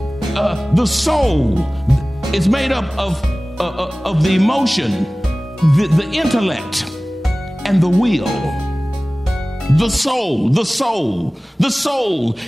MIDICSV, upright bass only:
0, 0, Header, 1, 2, 480
1, 0, Start_track
1, 0, Key_signature, 5, "major"
1, 0, Tempo, 670391
1, 875, Time_signature, 6, 3, 24, 8
1, 7152, End_track
2, 0, Start_track
2, 0, Title_t, "Upright bass"
2, 0, Program_c, 0, 32
2, 0, Note_on_c, 0, 37, 85
2, 124, Note_off_c, 0, 37, 0
2, 147, Note_on_c, 0, 37, 88
2, 842, Note_off_c, 0, 37, 0
2, 877, Note_on_c, 0, 37, 83
2, 1567, Note_off_c, 0, 37, 0
2, 1595, Note_on_c, 0, 37, 89
2, 2287, Note_off_c, 0, 37, 0
2, 2317, Note_on_c, 0, 35, 81
2, 3007, Note_off_c, 0, 35, 0
2, 3031, Note_on_c, 0, 42, 82
2, 3724, Note_off_c, 0, 42, 0
2, 3752, Note_on_c, 0, 35, 91
2, 4445, Note_off_c, 0, 35, 0
2, 4469, Note_on_c, 0, 42, 88
2, 5163, Note_off_c, 0, 42, 0
2, 5189, Note_on_c, 0, 30, 91
2, 5882, Note_off_c, 0, 30, 0
2, 5907, Note_on_c, 0, 37, 95
2, 6601, Note_off_c, 0, 37, 0
2, 6631, Note_on_c, 0, 30, 87
2, 7152, Note_off_c, 0, 30, 0
2, 7152, End_track
0, 0, End_of_file